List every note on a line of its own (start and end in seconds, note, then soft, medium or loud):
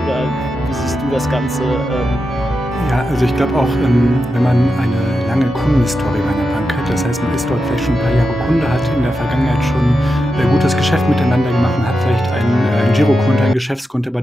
0.00 0.54 A3 medium
0.00 0.54 A4 medium
0.10 0.27 D2 medium
0.10 0.27 D3 medium
0.29 0.47 C#2 medium
0.29 0.47 C#3 medium
0.49 0.67 B1 medium
0.49 0.67 B2 medium
0.69 0.94 E2 medium
0.69 0.95 E3 medium
0.69 1.73 B3 medium
0.69 0.94 G4 medium
1.10 1.35 D2 medium
1.10 1.35 D3 medium
1.10 1.27 B4 medium
1.29 1.47 A4 medium
1.49 1.74 C#2 medium
1.49 1.74 C#3 medium
1.49 1.66 B4 medium
1.70 1.87 C#5 medium
1.88 2.14 B1 medium
1.88 2.14 B2 medium
1.88 2.93 G3 medium
1.88 2.14 D5 medium
2.30 2.55 A1 medium
2.30 2.55 A2 medium
2.30 2.47 C#5 medium
2.49 2.67 B4 medium
2.70 2.95 B1 medium
2.70 2.95 B2 medium
2.70 2.88 A4 medium
2.90 3.08 G4 medium
3.11 4.16 C#2 medium
3.11 4.16 C#3 medium
3.11 3.29 F#3 medium
3.11 4.16 F#4 medium
3.31 3.49 A3 medium
3.52 3.69 B3 medium
3.72 3.90 C#4 medium
3.92 4.10 B3 medium
4.13 4.30 A3 soft
4.33 5.38 F#2 medium
4.33 5.37 F#3 medium
4.33 4.51 A#3 medium
4.33 5.38 C#5 medium
4.53 4.70 B3 medium
4.72 4.90 C#4 medium
4.93 5.11 D4 medium
5.13 5.31 C#4 medium
5.34 5.52 B3 medium
5.54 5.79 B1 medium
5.54 5.79 B2 medium
5.54 6.58 D4 medium
5.54 6.58 B4 medium
5.94 6.12 D2 medium
5.94 6.11 D3 medium
6.15 6.32 C#2 medium
6.15 6.32 C#3 medium
6.34 6.52 D2 medium
6.34 6.52 D3 medium
6.56 6.73 E2 medium
6.56 6.73 E3 medium
6.76 7.01 F#2 medium
6.76 7.01 F#3 medium
6.76 7.01 C#4 medium
6.76 7.79 A#4 medium
7.16 7.33 E2 medium
7.16 7.33 E3 medium
7.16 7.41 D4 medium
7.35 7.53 D2 medium
7.35 7.53 D3 medium
7.56 7.73 C#2 medium
7.56 7.73 C#3 medium
7.56 8.93 E4 medium
7.75 7.93 B1 medium
7.75 7.93 B2 medium
7.94 8.20 A#1 medium
7.94 8.20 A#2 medium
7.94 8.98 C#5 medium
8.36 8.53 C#2 medium
8.36 8.53 C#3 medium
8.56 8.73 E2 medium
8.56 8.73 E3 medium
8.76 8.93 D2 medium
8.76 8.93 D3 medium
8.95 9.12 C#2 medium
8.95 9.12 C#3 medium
9.14 10.17 D2 medium
9.14 10.17 D3 medium
9.14 9.32 D4 medium
9.14 10.17 D5 medium
9.34 9.52 C#4 medium
9.54 9.72 B3 medium
9.74 9.91 A3 medium
9.93 10.11 C#4 medium
10.13 10.30 D4 medium
10.31 11.34 F#2 medium
10.31 11.35 F#3 medium
10.31 10.57 F#4 medium
10.31 11.35 C#5 medium
10.71 10.89 A4 medium
10.91 11.09 G#4 medium
11.11 11.29 A4 medium
11.30 11.48 B4 medium
11.50 11.76 F2 medium
11.50 11.76 F3 medium
11.50 11.75 C#5 loud
11.50 12.53 F5 medium
11.90 12.15 F#2 medium
11.90 12.15 F#3 medium
11.90 12.08 B4 medium
12.11 12.28 A4 medium
12.31 13.53 G#2 medium
12.31 13.53 G#3 medium
12.31 12.48 G#4 medium
12.50 12.68 F#4 medium
12.70 12.95 F4 loud
12.70 13.53 C#5 medium
13.11 13.28 G#4 medium
13.29 13.47 B4 medium
13.48 13.53 A4 loud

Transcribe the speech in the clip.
Oder wie siehst du das Ganze? Ähm ja, also ich glaube auch, ähm, wenn man eine lange Kundenhistorie bei einer Bank hat, das heißt, man ist dort vielleicht schon ein paar Jahre Kunde, hat in der Vergangenheit schon äh, gutes Geschäft miteinander gemacht, man hat vielleicht ein, äh, ein Girokonto, ein Geschäftskonto bei